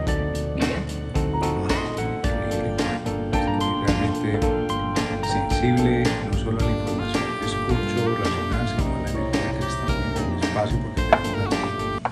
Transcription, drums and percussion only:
0.07 kick, closed hi-hat
0.35 closed hi-hat
0.62 snare, closed hi-hat, tambourine
0.89 closed hi-hat
1.15 kick, closed hi-hat
1.43 closed hi-hat
1.69 kick, snare, closed hi-hat, tambourine
1.84 snare
1.97 closed hi-hat
2.24 kick, closed hi-hat
2.51 closed hi-hat
2.78 snare, closed hi-hat, tambourine
3.06 closed hi-hat
3.33 kick, closed hi-hat
3.60 closed hi-hat
3.88 kick, snare, closed hi-hat, tambourine
4.03 snare
4.15 closed hi-hat
4.42 kick, closed hi-hat
4.69 closed hi-hat
4.96 snare, closed hi-hat, tambourine
5.23 closed hi-hat
5.50 kick, closed hi-hat
5.77 closed hi-hat
6.05 snare, closed hi-hat, tambourine
6.33 kick, closed hi-hat
6.59 kick, closed hi-hat
6.87 closed hi-hat
7.14 snare, closed hi-hat, tambourine
7.42 closed hi-hat
7.69 kick, closed hi-hat
7.97 closed hi-hat
8.25 snare, closed hi-hat, tambourine
8.52 kick, closed hi-hat
8.79 kick, closed hi-hat
9.07 closed hi-hat
9.33 snare, closed hi-hat, tambourine
9.61 closed hi-hat
9.88 kick, closed hi-hat
10.16 closed hi-hat
10.42 snare, closed hi-hat, tambourine
10.70 kick, closed hi-hat
10.97 kick, closed hi-hat
11.24 closed hi-hat
11.51 snare, closed hi-hat, tambourine
11.79 closed hi-hat

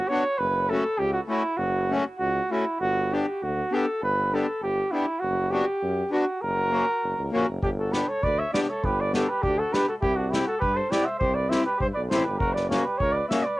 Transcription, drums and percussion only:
7.63 kick
7.93 snare
8.23 kick
8.54 snare
8.84 kick
9.14 snare
9.43 kick
9.74 snare
10.03 kick
10.33 snare
10.62 kick
10.92 snare
11.21 kick
11.52 snare
11.80 kick
12.11 snare
12.40 kick
12.56 snare
12.71 snare
13.00 kick
13.31 snare

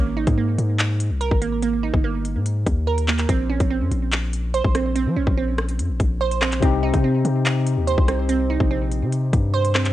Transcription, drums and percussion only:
0.27 kick, closed hi-hat
0.58 closed hi-hat
0.79 clap, closed hi-hat
1.00 closed hi-hat
1.21 closed hi-hat
1.31 kick
1.42 closed hi-hat
1.62 closed hi-hat
1.94 kick
2.25 closed hi-hat
2.46 closed hi-hat
2.67 kick, closed hi-hat
2.98 closed hi-hat
3.08 clap
3.19 clap, closed hi-hat
3.29 kick, closed hi-hat
3.60 kick, closed hi-hat
3.92 closed hi-hat
4.12 clap, closed hi-hat
4.33 closed hi-hat
4.54 closed hi-hat
4.65 kick
4.75 cross-stick, closed hi-hat
4.96 closed hi-hat
5.27 kick
5.58 cross-stick, closed hi-hat
5.69 closed hi-hat
5.79 closed hi-hat
6.00 kick, closed hi-hat
6.31 closed hi-hat
6.42 cross-stick, clap
6.52 clap, closed hi-hat
6.62 kick, closed hi-hat
6.94 kick, closed hi-hat
7.25 closed hi-hat
7.46 clap, closed hi-hat
7.67 closed hi-hat
7.88 closed hi-hat
7.98 kick
8.08 cross-stick, closed hi-hat
8.29 closed hi-hat
8.60 kick
8.92 closed hi-hat
9.12 closed hi-hat
9.33 kick, closed hi-hat
9.65 closed hi-hat
9.75 cross-stick, clap
9.85 clap, closed hi-hat

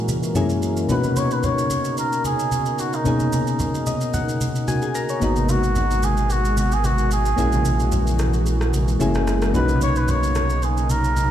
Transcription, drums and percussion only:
0.08 high conga, shaker
0.23 shaker
0.35 high conga, shaker
0.50 shaker
0.62 shaker
0.77 shaker
0.89 low conga, shaker
1.04 high conga, shaker
1.16 high conga, shaker
1.31 shaker
1.43 low conga, shaker
1.58 high conga, shaker
1.70 high conga, shaker
1.85 shaker
1.98 shaker
2.13 shaker
2.25 high conga, shaker
2.39 shaker
2.52 high conga, shaker
2.66 shaker
2.79 shaker
2.93 shaker
3.06 low conga, shaker
3.20 high conga, shaker
3.33 high conga, shaker
3.47 shaker
3.59 low conga, shaker
3.75 high conga, shaker
3.87 high conga, shaker
4.01 shaker
4.14 low conga, shaker
4.29 shaker
4.41 high conga, shaker
4.56 shaker
4.68 high conga, shaker
4.82 shaker
4.95 shaker
5.09 shaker
5.22 low conga, shaker
5.36 high conga, shaker
5.49 high conga, shaker
5.63 shaker
5.76 low conga, shaker
5.91 high conga, shaker
6.03 high conga, shaker
6.17 shaker
6.30 shaker
6.45 shaker
6.57 high conga, shaker
6.72 shaker
6.84 high conga, shaker
6.98 shaker
7.11 shaker
7.26 shaker
7.38 low conga, shaker
7.52 high conga, shaker
7.65 high conga, shaker
7.80 shaker
7.92 low conga, shaker
8.07 high conga, shaker
8.19 cross-stick, high conga, shaker
8.34 shaker
8.46 shaker
8.61 cross-stick, shaker
8.73 high conga, shaker
8.88 shaker
9.00 high conga, shaker
9.15 cross-stick, shaker
9.27 cross-stick, shaker
9.42 cross-stick, shaker
9.54 low conga, shaker
9.69 high conga, shaker
9.81 high conga, shaker
9.96 shaker
10.08 low conga, shaker
10.23 high conga, shaker
10.35 cross-stick, high conga, shaker
10.50 shaker
10.62 shaker
10.78 shaker
10.89 high conga, shaker
11.04 shaker
11.17 high conga, shaker

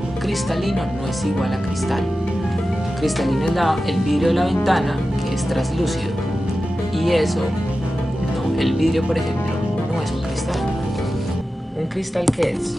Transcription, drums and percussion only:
0.02 high conga, low agogo, short guiro
0.17 cowbell, high conga, long guiro
0.32 high conga, low agogo, claves
0.47 cowbell, high conga, short guiro
0.62 high conga, low agogo, short guiro
0.77 cowbell, high conga, low agogo, long guiro, claves
0.92 high conga
1.06 cowbell, high conga, low agogo, short guiro
1.22 cowbell, high conga, low agogo, short guiro
1.37 cowbell, high conga, low conga, low agogo, long guiro, claves
1.52 high conga, low conga
1.67 cowbell, high conga, low timbale, low agogo, short guiro
1.82 cowbell, high conga, low agogo, short guiro, claves
1.97 cowbell, high conga, low agogo, long guiro
2.13 high conga
2.27 cowbell, high conga, low agogo, short guiro, claves
2.43 high conga, low agogo, short guiro
2.58 cowbell, high conga, long guiro
2.72 high conga, low agogo, claves
2.88 cowbell, high conga, low timbale, short guiro
3.03 high conga, low agogo, short guiro
3.17 cowbell, high conga, low agogo, long guiro, claves
3.33 high conga
3.47 cowbell, high bongo, high conga, low agogo, short guiro
3.62 cowbell, high bongo, high conga, low agogo, short guiro
3.76 cowbell, high bongo, high conga, low conga, low agogo, long guiro, claves
3.92 high conga
4.07 cowbell, high conga, low agogo, short guiro
4.22 cowbell, low bongo, high conga, low agogo, short guiro, claves
4.37 cowbell, low agogo, long guiro
4.52 high conga
4.67 cowbell, high conga, low agogo, short guiro
4.81 high conga, low agogo, short guiro
4.97 cowbell, high conga, long guiro
5.12 high conga, low agogo
5.27 cowbell, high conga, low timbale, short guiro
5.42 high conga, low agogo, short guiro
5.57 cowbell, high conga, low agogo, long guiro
5.72 high conga
5.87 cowbell, high conga, low agogo, short guiro
6.02 cowbell, high conga, low agogo, short guiro
6.17 cowbell, high conga, low conga, low agogo, long guiro
6.33 high conga, low conga
6.48 cowbell, high conga, low timbale, low agogo, short guiro
6.62 cowbell, high conga, low agogo, short guiro
6.78 cowbell, high conga, low agogo, long guiro
6.93 high conga
7.08 cowbell, high conga, low agogo, short guiro
7.23 high conga, low agogo, short guiro
7.39 cowbell, high conga, long guiro
7.53 high conga, low agogo
7.69 cowbell, short guiro
7.83 high conga, low agogo, short guiro
7.98 cowbell, low agogo, long guiro
8.14 high conga
8.28 cowbell, high conga, low agogo, short guiro
8.43 cowbell, high conga, low agogo, short guiro
8.58 cowbell, high conga, low conga, low agogo, long guiro
8.73 high conga
8.87 cowbell, high conga, low agogo, short guiro
9.02 cowbell, high conga, low agogo, short guiro
9.17 cowbell, high conga, low agogo, long guiro
9.33 high conga
9.47 cowbell, high conga, low agogo, short guiro, claves
9.62 high conga, low agogo, short guiro
9.77 cowbell, high conga, long guiro
9.93 high conga, low agogo, claves
10.08 cowbell, high conga, low timbale, short guiro
10.22 high conga, low agogo, short guiro
10.38 cowbell, high conga, low agogo, long guiro, claves
10.53 high conga
10.68 cowbell, high conga, low agogo, short guiro
10.83 cowbell, high conga, low agogo, short guiro
10.98 cowbell, high conga, low conga, low agogo, long guiro, claves
11.14 high conga, low conga
11.28 cowbell, high conga, low timbale, low agogo, short guiro

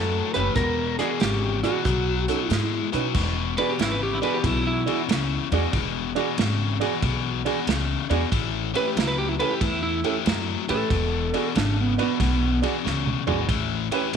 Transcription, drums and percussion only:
0.34 closed hi-hat
0.56 kick, closed hi-hat
0.99 closed hi-hat
1.20 snare, closed hi-hat
1.64 closed hi-hat
1.85 kick, closed hi-hat
2.28 closed hi-hat
2.50 snare, closed hi-hat
2.93 closed hi-hat
3.14 kick, crash
3.58 ride
3.79 snare, ride
4.23 ride
4.44 kick, ride
4.87 ride
5.09 snare, ride
5.52 ride
5.73 kick, ride
6.16 ride
6.38 snare, ride
6.81 ride
7.02 kick, ride
7.46 ride
7.67 snare, ride
8.11 ride
8.32 kick, ride
8.75 ride
8.97 snare, ride
9.40 ride
9.61 kick, ride
10.04 ride
10.26 snare, ride
10.69 ride
10.90 kick, ride
11.34 ride
11.55 snare, ride
11.99 ride
12.20 kick, snare, ride
12.63 ride
12.86 snare
13.06 mid tom
13.27 floor tom
13.49 kick, ride
13.92 ride
14.13 ride

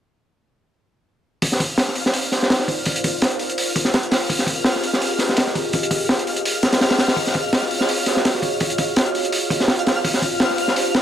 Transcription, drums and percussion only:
1.42 kick, open hi-hat
1.52 snare
1.60 kick, open hi-hat
1.78 snare, open hi-hat
1.88 snare
1.95 open hi-hat
2.06 snare
2.14 open hi-hat
2.32 snare, open hi-hat
2.43 snare
2.50 snare, open hi-hat
2.59 snare
2.68 kick, open hi-hat
2.86 kick, open hi-hat
2.96 closed hi-hat
3.04 kick, open hi-hat
3.22 snare, open hi-hat
3.31 closed hi-hat
3.39 open hi-hat
3.50 closed hi-hat
3.58 open hi-hat
3.76 kick, open hi-hat
3.85 snare
3.94 snare, open hi-hat
4.03 closed hi-hat
4.12 snare, open hi-hat
4.30 kick, open hi-hat
4.39 snare
4.47 kick, open hi-hat
4.64 snare, open hi-hat
4.76 snare
4.84 open hi-hat
4.93 snare
5.02 open hi-hat
5.19 snare, open hi-hat
5.29 snare
5.37 snare, open hi-hat
5.47 snare
5.55 kick, open hi-hat
5.73 kick, open hi-hat
5.83 closed hi-hat
5.91 kick, open hi-hat
6.09 snare, open hi-hat
6.19 closed hi-hat
6.27 open hi-hat
6.36 closed hi-hat
6.45 open hi-hat
6.63 snare, open hi-hat
6.73 snare, open hi-hat
6.81 snare, open hi-hat
6.90 snare, open hi-hat
6.98 snare, open hi-hat
7.08 snare, open hi-hat
7.16 kick, open hi-hat
7.27 snare
7.34 kick, open hi-hat
7.53 snare, open hi-hat
7.62 snare
7.71 open hi-hat
7.81 snare
7.89 open hi-hat
8.06 snare, open hi-hat
8.17 snare
8.25 snare, open hi-hat
8.35 snare
8.42 kick, open hi-hat
8.60 kick, open hi-hat
8.70 closed hi-hat
8.78 kick, open hi-hat
8.96 snare, open hi-hat
9.06 closed hi-hat
9.15 open hi-hat
9.25 closed hi-hat
9.32 open hi-hat
9.50 kick, open hi-hat
9.60 snare
9.68 snare, open hi-hat
9.79 closed hi-hat
9.87 snare, open hi-hat
10.05 kick, open hi-hat
10.14 snare
10.22 kick, open hi-hat
10.40 snare, open hi-hat
10.50 snare
10.58 open hi-hat
10.68 snare
10.76 open hi-hat
10.95 snare, open hi-hat

